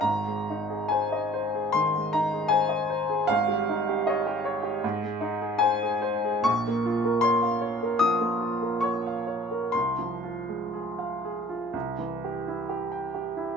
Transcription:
\new Staff \with { instrumentName = "Grand piano" } { \time 4/4 \key aes \major \tempo 4 = 73 << { bes''4 aes''4 c'''8 bes''8 aes''4 | f''4 ees''4. r8 aes''4 | \key f \minor des'''4 c'''4 ees'''4 des'''4 | c'''2. r4 | } \\ { <aes,, aes,>16 aes16 ees'16 aes'16 c''16 ees''16 c''16 aes'16 ees16 aes16 ees'16 aes'16 c''16 ees''16 c''16 aes'16 | <aes,, aes,>16 g16 ees'16 g'16 des''16 g'16 des''16 g'16 aes,16 aes16 ees'16 aes'16 c''16 aes'16 c''16 aes'16 | <bes,, bes,>16 bes16 f'16 bes'16 des''16 f''16 des''16 bes'16 f16 bes16 f'16 bes'16 des''16 f''16 des''16 bes'16 | c,16 f16 f'16 aes16 aes'16 f''16 aes'16 f'16 c,16 e16 g'16 e'16 g'16 g''16 g'16 e'16 | } >> }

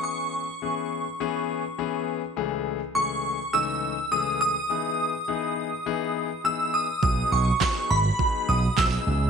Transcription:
<<
  \new Staff \with { instrumentName = "Synth bell" } { \time 4/4 \key b \major \tempo 4 = 103 cis'''2.~ cis'''8 r8 | r4 cis'''4 e'''4 dis'''8 dis'''8~ | dis'''2. e'''8 dis'''8 | dis'''8 cis'''8 cis'''8 b''4 dis'''8 e'''4 | }
  \new Staff \with { instrumentName = "Grand piano" } { \time 4/4 \key b \major <e b cis' gis'>8 r8 <e b cis' gis'>8 r8 <e b cis' gis'>8 r8 <e b cis' gis'>8 r8 | <cis, e a cis' gis'>8 r8 <cis, e a cis' gis'>8 r8 <cis, e a cis' dis'>8 r8 <cis, e a cis' gis'>8 r8 | <e b dis' gis'>8 r8 <e b dis' gis'>8 r8 <e b dis' gis'>8 r8 <e b dis' gis'>8 r8 | <fis b dis' gis'>8 r8 <fis b dis' gis'>8 r8 <fis b dis' gis'>8 r8 <fis b dis' gis'>8 <e b cis' gis'>8 | }
  \new Staff \with { instrumentName = "Slap bass" } { \clef bass \time 4/4 \key b \major r1 | r1 | r1 | b,,8 b,,8 r8 gis,,8 r8 b,,8 b,,8 cis,8 | }
  \new DrumStaff \with { instrumentName = "Drums" } \drummode { \time 4/4 r4 r4 r4 r4 | r4 r4 r4 r4 | r4 r4 r4 r4 | bd4 <hc bd sn>4 bd4 <hc bd sn>4 | }
>>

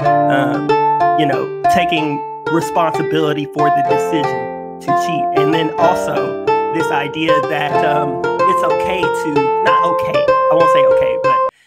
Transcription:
<<
  \new Staff \with { instrumentName = "Lute" } { \time 12/8 \key f \major \tempo 4. = 63 f'8. g'16 a'8 f'8 g'8 f'8 a'8. bes'16 a'8 g'4 f'8 | a'8 g'4 f'8. g'16 a'8 bes'8 g'8 a'8 bes'8. c''16 g'8 | a'8. bes'16 c''8 a'8 bes'8 a'8 c''8. d''16 c''8 c''8 bes'8 c''8 | }
  \new Staff \with { instrumentName = "Lute" } { \time 12/8 \key f \major <d a d'>1. | <f, a c'>2. <g, g e'>2. | <f, a f'>1. | }
>>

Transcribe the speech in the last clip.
Um, you know, taking responsibility for the decision to cheat, and then also this idea that um, it's okay to not okay. I won't say okay, but